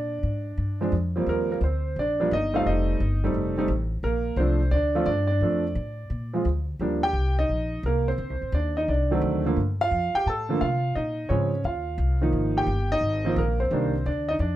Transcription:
Already playing: upright bass A#2, grand piano D4 D5
0.23 upright bass G#2
0.57 upright bass G2
0.81 grand piano F3 G#3 C4 D4
0.92 upright bass F2
1.16 grand piano F3 G3 A#3 C4
1.26 upright bass D#2, grand piano A#3 A#4
1.52 grand piano A#3 A#4
1.61 upright bass D2, grand piano C5
1.65 grand piano C4
1.96 upright bass A#1, grand piano D5
2.00 grand piano D4
2.20 grand piano F3 G3 A#3 D4
2.31 upright bass G1, grand piano D#5
2.35 grand piano D#4
2.53 grand piano G3 A3 C4 D#4 F5
2.57 grand piano F4
2.66 upright bass F1, grand piano D#4 D#5
3.00 upright bass G1
3.24 grand piano G3 A3 C4 D#4
3.34 upright bass F1
3.58 grand piano G3 A3 C4 D#4
3.68 upright bass A1
4.03 upright bass A#1, grand piano A#3 A#4
4.36 upright bass C2, grand piano F3 A3 C4 D4 C5
4.71 upright bass D2, grand piano D4 D5
4.95 grand piano F3 A3 C4 F4
5.06 upright bass G2, grand piano D4 D5
5.27 grand piano D4 D5
5.41 upright bass F2, grand piano F3 A3 C4 D4
5.75 upright bass A2
6.10 upright bass A#2
6.33 grand piano F3 G#3 C4 F4
6.45 upright bass D2
6.79 upright bass D#2, grand piano F3 G3 A#3 D4
7.03 grand piano G4 G5
7.13 upright bass C2
7.39 grand piano D#4 D#5
7.49 upright bass A#1
7.83 upright bass C2, grand piano A#3 A#4
8.08 grand piano C4 C5
8.18 upright bass D2
8.30 upright bass C2
8.41 upright bass A1
8.52 upright bass D#2, grand piano D4 D5
8.77 grand piano D#4 D#5
8.88 upright bass C2, grand piano D4 D5
9.11 grand piano D#3 F#3 A3 C4
9.22 upright bass D2
9.46 grand piano D3 F3 A3 A#3
9.56 upright bass G2
9.81 grand piano F4 F5
9.91 upright bass F2
10.14 grand piano G4 G5, muted upright bass stroke
10.26 upright bass A2, grand piano A4 A5
10.49 grand piano D3 F3 A3 A#3
10.61 upright bass C3, grand piano F4 F5
10.95 upright bass A#2, grand piano D#4 D#5
11.29 upright bass G#2, grand piano C#3 F3 G#3 C4 C#4 C#5
11.64 upright bass D#2, grand piano F4 F5
11.98 upright bass C2
12.21 grand piano D#3 F3 A#3 D#4
12.32 upright bass G#1
12.57 grand piano G4 G5
12.67 upright bass G1
12.92 grand piano D#4 D#5
13.01 upright bass G#1
13.25 grand piano D#3 F3 A#3 C4
13.36 upright bass A#1, grand piano A#3 A#4
13.60 grand piano C4 C5
13.71 upright bass C2, grand piano D#3 G3 A#3 D4
14.06 upright bass D2, grand piano D4 D5
14.29 grand piano D#4 D#5
14.39 upright bass F2, grand piano D4 D5

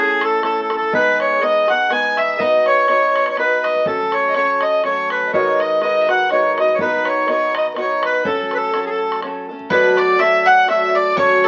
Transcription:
Already playing: steel-string acoustic guitar A3 C#4 E4 A4, accordion G#4, fiddle G#4
0.21 fiddle A4, accordion A4, bodhran
0.42 steel-string acoustic guitar A3 C#4 E4 A4, accordion A4, fiddle A4, bodhran
0.62 accordion A4
0.70 steel-string acoustic guitar C#4 E4 A4, bodhran
0.77 accordion A4, fiddle A4
0.82 bodhran
0.93 steel-string acoustic guitar G#3 B3 D#4 G#4, fiddle B4, accordion B4, bodhran
1.20 fiddle C#5, accordion C#5, bodhran
1.41 steel-string acoustic guitar G#3 B3 D#4 G#4, fiddle D#5, accordion D#5, bodhran
1.67 steel-string acoustic guitar B3 D#4 G#4, accordion F#5, fiddle F#5, bodhran
1.89 steel-string acoustic guitar G#3 B3 D#4 G#4, accordion G#5, fiddle G#5, bodhran
2.17 accordion E5, fiddle E5, bodhran
2.28 bodhran
2.39 steel-string acoustic guitar B3 D#4 F#4 B4, accordion D#5, fiddle D#5, bodhran
2.58 fiddle D#5
2.66 fiddle C#5, accordion C#5, bodhran
2.88 steel-string acoustic guitar B3 D#4 F#4 B4, bodhran
3.16 bodhran
3.26 bodhran
3.31 accordion C#5
3.36 steel-string acoustic guitar B3 D#4 F#4 B4, fiddle B4, accordion B4, bodhran
3.63 accordion D#5, bodhran
3.75 bodhran
3.85 steel-string acoustic guitar F#3 A3 C#4 A4, fiddle A4, accordion A4, bodhran
4.11 fiddle C#5, accordion C#5, bodhran
4.29 fiddle D#5
4.34 steel-string acoustic guitar F#3 A3 C#4 A4, fiddle C#5, accordion C#5, bodhran
4.61 fiddle D#5, accordion D#5, bodhran
4.83 steel-string acoustic guitar F#3 A3 C#4 A4, fiddle C#5, accordion C#5, bodhran
5.10 accordion B4, bodhran
5.22 bodhran
5.27 fiddle D#5
5.32 steel-string acoustic guitar G#2 D#3 G#3 D#4 F#4 B4, fiddle C#5, accordion C#5, bodhran
5.60 fiddle D#5, accordion D#5, bodhran
5.81 steel-string acoustic guitar G#3 D#4 F#4 B4, fiddle D#5, accordion D#5, bodhran
6.01 fiddle E5
6.08 steel-string acoustic guitar G#3 D#4 F#4 B4, fiddle F#5, accordion F#5, bodhran
6.29 steel-string acoustic guitar G#3 D#4 F#4, fiddle C#5, accordion C#5, bodhran
6.34 steel-string acoustic guitar B4
6.57 steel-string acoustic guitar G#3 D#4 F#4 B4, fiddle D#5, accordion D#5, bodhran
6.68 bodhran
6.75 accordion C#5, bodhran
6.79 steel-string acoustic guitar B3 D#4 F#4 B4, fiddle B4, accordion B4
7.05 fiddle C#5, accordion C#5, bodhran
7.27 steel-string acoustic guitar B3 D#4 F#4 B4, fiddle C#5, bodhran
7.32 accordion C#5
7.55 fiddle D#5, accordion D#5, bodhran
7.75 steel-string acoustic guitar B3 D#4 F#4 B4, fiddle C#5, bodhran
7.81 accordion C#5
8.03 fiddle B4, accordion B4, bodhran
8.24 steel-string acoustic guitar F#3 A3 C#4 A4, fiddle A4, accordion A4, bodhran
8.51 fiddle B4, accordion B4, bodhran
8.57 accordion A4, fiddle A4
8.74 steel-string acoustic guitar F#3 A3 C#4 A4, bodhran
8.86 accordion G#4
8.90 accordion A4, fiddle A4
9.12 bodhran
9.22 steel-string acoustic guitar F#3 A3 C#4 A4, bodhran
9.49 steel-string acoustic guitar A3 C#4 A4
9.60 bodhran
9.70 steel-string acoustic guitar B2 F#3 A3 D4 F#4, mandolin B4, fiddle B4, accordion B4, bodhran
9.97 accordion D5, mandolin D5, fiddle D5, bodhran
10.19 steel-string acoustic guitar F#3 A3 D4 F#4, mandolin E5, accordion E5, fiddle E5, bodhran
10.46 mandolin F#5, accordion F#5, fiddle F#5
10.67 steel-string acoustic guitar F#3 A3 D4 F#4, mandolin E5, fiddle E5, accordion E5, bodhran
10.89 fiddle C#5
10.95 mandolin D5, fiddle D5, accordion D5
11.16 steel-string acoustic guitar F#3 A3 C#4 F#4, mandolin C#5, fiddle C#5, accordion C#5, bodhran
11.44 fiddle A4, mandolin A4, accordion A4, bodhran

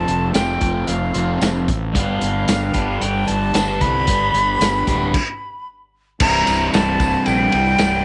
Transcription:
Already playing: overdriven electric guitar F2 C3 F3 A3 C4 F4, harmonium F3 A3 C4 A4, flute A5
0.08 fingered electric bass F1, closed hi-hat
0.33 fingered electric bass F1, overdriven electric guitar F2 C3 F3 A3 C4 F4, flute G5, snare, closed hi-hat, tambourine
0.61 fingered electric bass F1, kick, closed hi-hat
0.87 fingered electric bass F1, flute F5, closed hi-hat
1.14 fingered electric bass F1, overdriven electric guitar F2 C3 F3 A3 C4 F4, closed hi-hat
1.41 fingered electric bass F1, snare, closed hi-hat, tambourine
1.68 fingered electric bass A1, kick, closed hi-hat
1.93 fingered electric bass G1, overdriven electric guitar G2 D3 G3 B3 D4 G4, harmonium G3 B3 D4 B4, flute F5, kick, closed hi-hat
2.21 fingered electric bass G1, closed hi-hat
2.48 fingered electric bass G1, snare, closed hi-hat, tambourine
2.73 fingered electric bass G1, overdriven electric guitar G2 D3 G3 B3 D4 G4, kick, closed hi-hat
3.01 fingered electric bass G1, flute G5, closed hi-hat
3.27 fingered electric bass G1, flute A5, closed hi-hat
3.53 fingered electric bass G1, overdriven electric guitar G2 D3 G3 B3 D4 G4, snare, closed hi-hat, tambourine
3.81 fingered electric bass C2, flute B5, kick, closed hi-hat
4.07 fingered electric bass G1, overdriven electric guitar G2 D3 G3 B3 D4 G4, kick, closed hi-hat
4.34 fingered electric bass G1, closed hi-hat
4.61 fingered electric bass G1, snare, closed hi-hat, tambourine
4.87 fingered electric bass D1, overdriven electric guitar G2 D3 G3 B3 D4 G4, kick, closed hi-hat
5.14 kick, crash
6.20 fingered electric bass C1, overdriven electric guitar C2 G2 C3 G3, harmonium G3 C4 E4 C5, flute A#5, kick, crash
6.24 overdriven electric guitar E4
6.35 tambourine
6.47 fingered electric bass C1, ride, tambourine
6.61 tambourine
6.73 fingered electric bass C1, flute A5, snare, ride, tambourine
7.00 kick, ride, tambourine
7.15 tambourine
7.26 fingered electric bass A#1, flute G5, ride, tambourine
7.52 fingered electric bass C2, ride
7.67 tambourine
7.78 fingered electric bass C1, snare, ride, tambourine

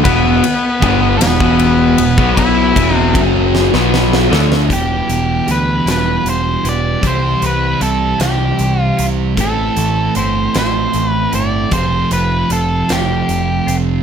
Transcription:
0.04 picked electric bass E1, distorted electric guitar E2 B2 E3, lead electric guitar B3 B4, kick, ride
0.43 muted picked electric bass stroke, muted overdriven electric guitar stroke, muted distorted electric guitar stroke, ride
0.80 picked electric bass G1, distorted electric guitar G2 D3 G3, kick, ride
1.18 picked electric bass E1, distorted electric guitar E2 B2, lead electric guitar B3 B4, ride
1.22 snare
1.40 picked electric bass E1, distorted electric guitar E2 B2 E3, kick
1.59 ride
1.98 picked electric bass E1, distorted electric guitar E2 B2, ride
2.18 picked electric bass B1, distorted electric guitar B2 F#3 B3, kick
2.37 lead electric guitar E4 E5, kick, ride
2.76 picked electric bass E1, distorted electric guitar E2 B2 E3, kick, ride
2.97 lead electric guitar D5
3.14 picked electric bass F#1, distorted electric guitar F#2 C#3 F#3, kick, ride
3.55 snare
3.72 picked electric bass B1, distorted electric guitar B2 F#3 B3, snare
3.94 snare
4.13 snare
4.31 picked electric bass D2, distorted electric guitar D3 A3 D4, snare
4.52 snare
4.68 picked electric bass E1, distorted electric guitar E2 B2, clean electric guitar E3 G3 B3 E4, kick, closed hi-hat
4.73 distorted electric guitar E3, lead electric guitar G4
5.08 picked electric bass E1, clean electric guitar G3 B3 E4, closed hi-hat
5.46 picked electric bass D2, clean electric guitar E3 G3 B3 E4, closed hi-hat
5.51 lead electric guitar B4
5.86 picked electric bass E1, clean electric guitar E3 G3 E4, snare, closed hi-hat
5.91 lead electric guitar B4
6.25 picked electric bass E1, closed hi-hat
6.30 lead electric guitar C5
6.64 picked electric bass E1, clean electric guitar G3 B3 E4, closed hi-hat
6.69 lead electric guitar D5
7.01 picked electric bass C2, distorted electric guitar C3 G3 C4, clean electric guitar C3 E3 G3 C4 E4, kick, closed hi-hat
7.07 lead electric guitar C5
7.41 picked electric bass C2, clean electric guitar G3 C4 E4, closed hi-hat
7.46 lead electric guitar B4
7.80 picked electric bass C2, clean electric guitar E3 G3 C4 E4, lead electric guitar A4, closed hi-hat
8.18 picked electric bass C2, clean electric guitar C3 E3 G3 C4 E4, lead electric guitar G4, snare, closed hi-hat
8.59 picked electric bass C2, closed hi-hat
8.81 lead electric guitar F4
8.97 picked electric bass C2, clean electric guitar G3 C4 E4, closed hi-hat
9.36 picked electric bass A1, distorted electric guitar A2 E3 A3, clean electric guitar A2 E3 A3 C4 E4, kick, closed hi-hat
9.41 lead electric guitar A4
9.76 picked electric bass A1, clean electric guitar A3 C4 E4, closed hi-hat
10.15 picked electric bass G1, clean electric guitar E3 A3 C4 E4, lead electric guitar C5, closed hi-hat
10.54 picked electric bass A1, clean electric guitar A2 E3 A3 C4 E4, snare, closed hi-hat
10.59 lead electric guitar C5
10.94 picked electric bass A1, closed hi-hat
11.09 lead electric guitar B4
11.32 picked electric bass G1, clean electric guitar A3 C4 E4, lead electric guitar D5, closed hi-hat
11.71 picked electric bass F1, distorted electric guitar F2 C3 F3, clean electric guitar F3 A3 C4, lead electric guitar C5, kick, closed hi-hat
11.75 clean electric guitar F4
12.10 picked electric bass F1, clean electric guitar A3 C4 F4, lead electric guitar B4, closed hi-hat
12.50 picked electric bass F1, clean electric guitar F3 A3 C4 F4, lead electric guitar A4, closed hi-hat
12.89 picked electric bass F1, clean electric guitar F3 A3 C4 F4, lead electric guitar G4, snare, closed hi-hat
13.29 picked electric bass F1, closed hi-hat
13.67 picked electric bass F1, clean electric guitar A3 C4 F4, closed hi-hat

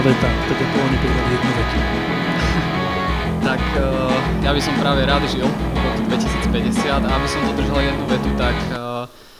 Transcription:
0.08 picked electric bass E1, distorted electric guitar E3 G#3 B3 E4, snare, crash
0.24 picked electric bass A1, distorted electric guitar A2 E3 A3 E4, kick, crash
0.41 picked electric bass E1, distorted electric guitar E3 G#3 B3 E4, crash
0.58 picked electric bass E1, crash
0.73 picked electric bass E1, distorted electric guitar E3 G#3 B3 E4, snare, crash
0.90 distorted electric guitar E3 G#3 B3 E4, kick, crash
1.06 picked electric bass E1, distorted electric guitar E3 G#3 B3 E4, kick, crash
1.24 picked electric bass C#2, crash
1.40 picked electric bass E1, distorted electric guitar E3 G#3 B3 E4, snare, crash
1.57 picked electric bass E1, distorted electric guitar E3 G#3 B3 E4, kick, crash
1.74 picked electric bass E1, distorted electric guitar E3 G#3 B3 E4, kick, snare
1.90 picked electric bass E1, snare
2.08 picked electric bass E1, distorted electric guitar E3 G#3 B3 E4, high tom
2.23 picked electric bass E1, distorted electric guitar E3 G#3 B3 E4, high tom
2.40 picked electric bass E1, distorted electric guitar E3 G#3 B3 E4, kick, mid tom
2.57 picked electric bass E1, mid tom
2.73 picked electric bass F#1, distorted electric guitar F#3 C#4 F#4 C#5, floor tom
2.90 picked electric bass F#1, distorted electric guitar F#3 C#4 F#4 C#5, floor tom
3.07 picked electric bass E1, distorted electric guitar E3 G#3 B3, kick, open hi-hat
3.24 distorted electric guitar E3 G#3, open hi-hat
3.41 picked electric bass E1, distorted electric guitar E3 G#3, snare, open hi-hat
3.58 picked electric bass B1, distorted electric guitar E3 G#3 B3, kick, open hi-hat
3.75 picked electric bass B1, distorted electric guitar E3 G#3, kick, open hi-hat
3.91 picked electric bass B1, distorted electric guitar E3 G#3, open hi-hat
4.08 picked electric bass E1, distorted electric guitar E3 G#3 B3, snare, open hi-hat
4.25 picked electric bass E1, distorted electric guitar E3 G#3, kick, open hi-hat
4.42 picked electric bass E1, distorted electric guitar E3 G#3, kick, open hi-hat
4.59 distorted electric guitar E3 G#3 B3, open hi-hat
4.74 picked electric bass E1, distorted electric guitar E3 G#3, snare, open hi-hat
4.92 picked electric bass B1, distorted electric guitar E3 G#3, kick, open hi-hat
5.09 picked electric bass B1, distorted electric guitar E3 G#3 B3, kick, open hi-hat
5.26 picked electric bass B1, distorted electric guitar E3 G#3, open hi-hat
5.41 picked electric bass E1, distorted electric guitar E3 G#3, snare, open hi-hat
5.58 picked electric bass E1, distorted electric guitar E3 G#3, kick, open hi-hat
5.75 picked electric bass F#1, distorted electric guitar F#3 A3 C#4, kick, open hi-hat
5.92 distorted electric guitar F#3 A3, open hi-hat
6.08 picked electric bass F#1, distorted electric guitar F#3 A3, snare, open hi-hat
6.25 picked electric bass C#2, distorted electric guitar F#3 A3 C#4, kick, open hi-hat
6.42 picked electric bass C#2, distorted electric guitar F#3 A3, kick, open hi-hat
6.59 picked electric bass C#2, distorted electric guitar F#3 A3, open hi-hat
6.75 picked electric bass F#1, distorted electric guitar F#3 A3 C#4, snare, open hi-hat
6.92 picked electric bass C2, distorted electric guitar F#3 A3, kick, open hi-hat
7.08 picked electric bass C#2, distorted electric guitar C#3 G#3 C#4, kick, open hi-hat
7.25 distorted electric guitar C#3 G#3 C#4, open hi-hat
7.41 picked electric bass C#2, distorted electric guitar C#3 G#3, snare, open hi-hat
7.58 picked electric bass G#2, distorted electric guitar C#3 G#3, kick, open hi-hat
7.74 picked electric bass G#1, distorted electric guitar C#3 G#3 C#4, kick, open hi-hat
7.91 picked electric bass G#1, distorted electric guitar C#3 G#3, open hi-hat
8.08 picked electric bass C#2, distorted electric guitar C#3 G#3, snare, open hi-hat
8.25 picked electric bass C#2, distorted electric guitar C#3 G#3, kick, open hi-hat
8.41 picked electric bass E1, distorted electric guitar E3 G#3 B3, kick, open hi-hat
8.58 distorted electric guitar E3 G#3, open hi-hat

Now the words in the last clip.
veta, tak ako oni povedali jednu vetu. tak uh, ja by som práve rád žil v roku 2050 a aby som dodržal jednu vetu, tak uh,